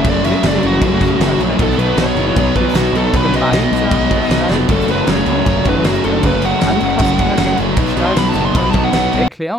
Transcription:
<<
  \new Staff \with { instrumentName = "Lead electric guitar" } { \time 4/4 \key fis \minor \tempo 4 = 155 d''8 e''8 d''8 fis'2 r8 | a'8 b'8 cis''4. b'8 fis'8 a'8 | b'8 dis''2. r8 | a'8 b'8 cis''4. b'8 fis'8 a'8 |
b'8 fis''2. r8 | \tuplet 3/2 { r4 c'''8 b''8 a''8 c'''8 b''8 a''8 fis''8~ } fis''4 | }
  \new Staff \with { instrumentName = "Distorted electric guitar" } { \clef bass \time 4/4 \key fis \minor <fis, cis fis a cis'>8 <fis, cis fis a cis'>8 <fis, cis fis a cis'>8 <fis, cis fis a cis'>8 <fis, cis fis a cis'>8 <fis, cis fis a cis'>8 <fis, cis fis a cis'>8 <fis, cis fis a cis'>8 | <b, fis b dis'>8 <b, fis b dis'>8 <b, fis b dis'>8 <b, fis b dis'>8 <b, fis b dis'>8 <b, fis b dis'>8 <b, fis b dis'>8 <b, fis b dis'>8 | <b, fis b dis'>8 <b, fis b dis'>8 <b, fis b dis'>8 <b, fis b dis'>8 <b, fis b dis'>8 <b, fis b dis'>8 <b, fis b dis'>8 <b, fis b dis'>8 | <fis, cis fis a cis'>8 <fis, cis fis a cis'>8 <fis, cis fis a cis'>8 <fis, cis fis a cis'>8 <fis, cis fis a cis'>8 <fis, cis fis a cis'>8 <fis, cis fis a cis'>8 <fis, cis fis a cis'>8 |
<fis, cis fis a cis'>8 <fis, cis fis a cis'>8 <fis, cis fis a cis'>8 <fis, cis fis a cis'>8 <fis, cis fis a cis'>8 <fis, cis fis a cis'>8 <fis, cis fis a cis'>8 <fis, cis fis a cis'>8 | <b, fis b dis'>8 <b, fis b dis'>8 <b, fis b dis'>8 <b, fis b dis'>8 <b, fis b dis'>8 <b, fis b dis'>8 <b, fis b dis'>8 <b, fis b dis'>8 | }
  \new Staff \with { instrumentName = "Distorted electric guitar" } { \clef bass \time 4/4 \key fis \minor <fis, cis fis>8 <fis, cis fis>8 <fis, cis fis>8 <fis, cis fis>8 <fis, cis fis>8 <fis, cis fis>8 <fis, cis fis>8 <fis, cis fis>8 | <b, fis b>8 <b, fis b>8 <b, fis b>8 <b, fis b>8 <b, fis b>8 <b, fis b>8 <b, fis b>8 <b, fis b>8 | <b, fis b>8 <b, fis b>8 <b, fis b>8 <b, fis b>8 <b, fis b>8 <b, fis b>8 <b, fis b>8 <b, fis b>8 | <fis, cis fis>8 <fis, cis fis>8 <fis, cis fis>8 <fis, cis fis>8 <fis, cis fis>8 <fis, cis fis>8 <fis, cis fis>8 <fis, cis fis>8 |
<fis, cis fis>8 <fis, cis fis>8 <fis, cis fis>8 <fis, cis fis>8 <fis, cis fis>8 <fis, cis fis>8 <fis, cis fis>8 <fis, cis fis>8 | <b, fis b>8 <b, fis b>8 <b, fis b>8 <b, fis b>8 <b, fis b>8 <b, fis b>8 <b, fis b>8 <b, fis b>8 | }
  \new Staff \with { instrumentName = "Picked electric bass" } { \clef bass \time 4/4 \key fis \minor fis,,4 fis,,8 fis,,8 fis,,4 fis,,8 bes,,8 | b,,8 b,,8 b,,8 fis,,8 b,,8 b,,8 b,,8 b,,8 | b,,4 b,,8 b,,8 b,,4 b,,8 f,,8 | fis,,8 fis,,8 fis,,8 cis,8 fis,,8 fis,,8 fis,,8 fis,,8 |
fis,,4 fis,,8 fis,,8 fis,,4 fis,,8 fis,,8 | b,,8 b,,8 b,,8 fis,,8 b,,8 b,,8 b,,8 b,,8 | }
  \new DrumStaff \with { instrumentName = "Drums" } \drummode { \time 4/4 <cymc bd>8 cymc8 <cymc sn>8 cymc8 <cymc bd>8 <cymc bd>8 <cymc sn>8 cymc8 | <cymc bd>8 cymc8 <cymc sn>8 cymc8 <cymc bd>8 <cymc bd>8 <cymc sn>8 cymc8 | <cymc bd>8 cymc8 <cymc sn>8 cymc8 <cymc bd>8 <cymc bd>8 <cymc sn>8 sn8 | <cymc bd>8 cymc8 <cymc sn>8 cymc8 <cymc bd>8 <cymc bd>8 <cymc sn>8 cymc8 |
<cymc bd>8 cymc8 <cymc sn>8 cymc8 <cymc bd>8 <cymc bd>8 <cymc sn>8 cymc8 | <cymc bd>8 cymc8 <cymc sn>8 cymc8 <cymc bd>8 <cymc bd>8 <cymc sn>8 cymc8 | }
>>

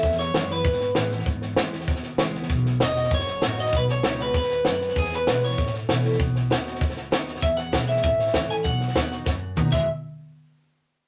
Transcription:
<<
  \new Staff \with { instrumentName = "Clean electric guitar" } { \time 4/4 \key e \major \tempo 4 = 195 e''8 cis''4 b'2 r8 | r1 | r4 dis''4 cis''4. dis''8 | b'8 cis''4 b'8 b'2 |
gis'8 b'4 cis''4 r4. | r1 | e''8 fis''4 e''8 e''4. gis''8 | fis''2. r8 e''8 |
r1 | }
  \new Staff \with { instrumentName = "Steel-string acoustic guitar" } { \time 4/4 \key e \major << { r4 <e gis b e'>8 <b e'>8 r4 <e gis b e'>8 <b e'>8 | r4 <e gis b e'>8 <b e'>8 r4 <e gis b e'>8 <b e'>8 | r4 <fis b dis' fis'>8 <dis' fis'>8 r4 <fis b dis' fis'>8 <dis' fis'>8 | r4 <fis b dis' fis'>8 <dis' fis'>8 r2 |
r4 <e gis b e'>8 <b e'>8 r4 <e a cis' e'>8 <cis' e'>8 | r4 <fis b dis' fis'>8 <dis' fis'>8 r4 <fis b dis' fis'>4 | r4 <e gis b e'>4 r4 <e a cis' e'>8 <cis' e'>8 | r4 <fis b dis' fis'>8 <dis' fis'>8 r4 <fis b dis' fis'>8 <e, b, e gis b e'>8 |
r1 | } \\ { e,2 b,2 | e,2 b,2 | b,2 fis,2 | b,2 gis,4 fis,4 |
e,2 a,2 | b,2 fis,2 | e,2 a,2 | b,2 fis,4. r8 |
r1 | } >> }
  \new Staff \with { instrumentName = "Upright bass" } { \clef bass \time 4/4 \key e \major e,4 fis,4 gis,4 a,4 | gis,4 e,4 dis,4 cis,4 | b,,4 e,,4 fis,,4 a,,4 | b,,4 cis,4 dis,4 fis,4 |
e,4 b,4 a,4 b,4 | b,,4 dis,4 cis,4 dis,4 | e,4 b,,4 a,,4 cis,8 r8 | b,,4 dis,4 fis,4 b,8 e,8 |
r1 | }
  \new DrumStaff \with { instrumentName = "Drums" } \drummode { \time 4/4 <bd sn>16 sn16 sn8 <hhp sn>8 sn8 <bd sn>16 sn16 sn8 <hhp sn>8 sn16 sn16 | <bd sn>8 sn8 <hhp sn>8 sn16 sn16 <bd sn>16 sn16 sn8 <hhp sn>8 sn16 sn16 | <bd sn>8 sn8 <hhp sn>8 sn16 sn16 <bd sn>16 sn16 sn8 <hhp sn>8 sn16 sn16 | <bd sn>8 sn8 <hhp sn>8 sn8 <bd sn>16 sn16 sn8 <hhp sn>8 sn16 sn16 |
<bd sn>16 sn16 sn8 <hhp sn>8 sn16 sn16 <bd sn>16 sn16 sn8 <hhp sn>8 sn16 sn16 | <bd sn>8 sn8 <hhp sn>8 sn16 sn16 <bd sn>16 sn16 sn8 <hhp sn>8 sn16 sn16 | <bd sn>8 sn8 <hhp bd sn>8 sn16 sn16 <bd sn>8 sn16 sn16 <hhp bd sn>8 sn8 | <bd sn>8 sn16 sn16 <hhp bd sn>8 sn8 <bd sn>4 <hhp bd toml>8 <cymc bd>8 |
r4 r4 r4 r4 | }
>>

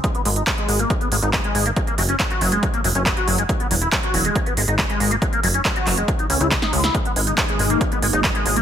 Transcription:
<<
  \new Staff \with { instrumentName = "Acid bass" } { \clef bass \time 4/4 \key gis \minor \tempo 4 = 139 gis16 b16 gis16 dis'16 gis16 gis16 gis16 ais16 gis16 b16 gis16 dis'16 gis16 gis16 gis16 ais16 | fis16 ais16 fis16 cis'16 fis16 fis'16 fis16 gis16 fis16 ais16 fis16 cis'16 fis16 fis'16 fis16 gis16 | fis16 b16 fis16 e'16 fis16 fis'16 fis16 gis16 gis16 b16 gis16 dis'16 gis16 gis16 gis16 ais16 | fis16 ais16 fis16 cis'16 fis16 fis'16 fis16 gis16 gis16 dis'16 cis'16 e'16 gis16 dis'16 gis16 e'16 |
gis16 b16 gis16 dis'16 gis16 gis16 gis16 ais16 gis16 b16 gis16 dis'16 gis16 gis16 gis16 ais16 | }
  \new Staff \with { instrumentName = "Analog synth pad" } { \clef bass \time 4/4 \key gis \minor r1 | r1 | r1 | r1 |
<b, dis gis ais dis'>1 | }
  \new Staff \with { instrumentName = "Analog synth bass" } { \clef bass \time 4/4 \key gis \minor r8 gis,,8 r8 gis,,8 r8 gis,,16 gis,,8 r16 gis,,8 | r8 fis,,8 r8 fis,,8 r8 fis,,16 fis,,8 r16 fis,,8 | r8 e,,8 r8 e,,8 r8 gis,,16 gis,,8 r16 gis,,8 | r8 fis,,8 r8 fis,,8 r8 cis,16 cis,8 r16 cis,8 |
r8 gis,,8 r8 gis,,8 r8 gis,,16 gis,,8 r16 gis,,8 | }
  \new DrumStaff \with { instrumentName = "Drums" } \drummode { \time 4/4 <hh bd>16 hh16 hho16 hh16 <hc hh bd>16 hh16 hho16 hh16 <hh bd>16 hh16 hho16 hh16 <hc hh bd>16 hh16 hho16 hh16 | <hh bd>16 hh16 hho16 hh16 <hc hh bd>16 hh16 hho16 hh16 <hh bd>16 hh16 hho16 hh16 <hc hh bd>16 hh16 hho16 hh16 | <hh bd>16 hh16 hho16 hh16 <hc hh bd>16 hh16 hho16 hh16 <hh bd>16 hh16 hho16 hh16 <hc hh bd>16 hh16 hho16 hh16 | <hh bd>16 hh16 hho16 hh16 <hc hh bd>16 hh16 <hc hho>16 hh16 <hh bd>16 hh16 hho16 hh16 <hc hh bd sn>16 <hh sn>16 hho16 <hh sn>16 |
<hh bd>16 hh16 hho16 hh16 <hc hh bd>16 hh16 hho16 hh16 <hh bd>16 hh16 hho16 hh16 <hc hh bd>16 hh16 hho16 hh16 | }
>>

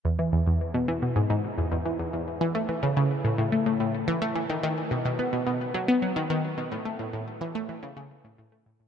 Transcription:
\new Staff \with { instrumentName = "Synth arpeggio sound" } { \clef bass \time 4/4 \key b \mixolydian \tempo 4 = 108 e,16 e16 e,16 e,16 r16 b,16 e16 b,16 gis,16 gis,16 r16 e,16 e,16 e16 e,16 e,16 | r16 e16 a16 e16 cis16 cis16 r16 a,16 a,16 a16 a,16 a,16 r16 e16 a16 e16 | dis16 dis16 r16 b,16 b,16 b16 b,16 b,16 r16 fis16 b16 fis16 dis16 dis16 r16 b,16 | a,16 a16 a,16 a,16 r16 e16 a16 e16 cis16 cis16 r16 a,16 a,16 a16 a,16 a,16 | }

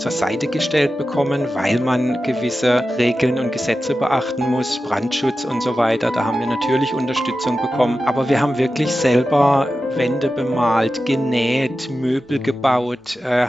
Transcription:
\new Staff \with { instrumentName = "Grand piano" } { \time 4/4 \key a \minor \tempo 4 = 108 << { b'16 a'16 b'16 c''16 d''16 b'16 d''16 c''16 b'16 c''16 d''16 e''16 d''16 c''16 d''16 f''16 | e''16 d''16 c''8 e''16 d''16 e''16 b'16 c''16 d''16 e''16 c''16 b'8 c''8 | gis''4. gis''8 b''4 b''16 a''16 gis''16 b''16 | a''4 c'''16 b''16 a''16 g''16 f''8 g''8 f''4 |
c''16 b'16 c''16 d''16 e''16 c''16 d''16 c''16 b'16 c''16 d''16 b'16 d''16 b'16 c''16 b'16 | a'2. r4 | } \\ { e16 e'16 d'16 b16 e16 e'16 d'16 b16 e16 e'16 d'16 b16 e16 e'16 d'16 b16 | a16 a'16 e'16 c'16 a16 a'16 e'16 c'16 a16 a'16 e'16 c'16 a16 a'16 e'16 c'16 | b16 gis'16 d'16 gis'16 b16 d'16 gis'16 d'16 b16 gis'16 d'16 gis'16 b16 d'16 gis'16 d'16 | c'16 a'16 e'16 c'16 c'16 a'16 e'16 c'16 d16 f'16 b16 a16 d16 f'16 b16 a16 |
e16 a'16 e'16 c'16 e16 a'16 e'16 c'16 e16 e'16 d'16 b16 e16 e'16 d'16 b16 | <a e'>4 e4 a,4 r4 | } >> }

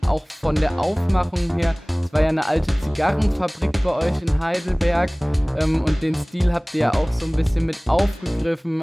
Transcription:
<<
  \new Staff \with { instrumentName = "Analog synth bass" } { \clef bass \time 4/4 \key d \minor \tempo 4 = 113 f,16 r8 f,,16 r16 f,16 f,16 f,8 r8 f,16 r8 f,16 r16 | d,16 r8 d,,16 r16 d,16 d,16 d,8 r8 d,16 r8 d,16 r16 | d,16 r8 d,,16 r16 d,16 d,16 d,8 c,16 r16 c,16 r8 d,16 r16 | bes,,16 r8 bes,16 r16 bes,,16 bes,,16 bes,,8 r8 bes,,16 r8 bes,,16 r16 | }
  \new DrumStaff \with { instrumentName = "Drums" } \drummode { \time 4/4 <hh bd>16 hh16 hho16 hh16 <hh bd sn>16 hh16 hho16 hh16 <hh bd>16 hh16 <hho bd>16 hh16 <hh bd sn>16 hh16 hho16 hh16 | <hh bd>16 hh16 hho16 hh16 <hh bd sn>16 hh16 hho16 hh16 <hh bd>16 hh16 hho16 hh16 <hh bd sn>16 hh16 hho16 hh16 | <hh bd>16 hh16 <hho sn>16 hh16 <hh bd sn>16 hh16 hho16 hh16 <hh bd>16 hh16 <hho bd>16 hh16 <hh bd sn>16 hh16 hho16 hh16 | <hh bd>16 hh16 hho16 hh16 <hh bd sn>16 hh16 hho16 hh16 <hh bd>16 hh16 hho16 hh16 <hh bd sn>16 hh16 hho16 hh16 | }
>>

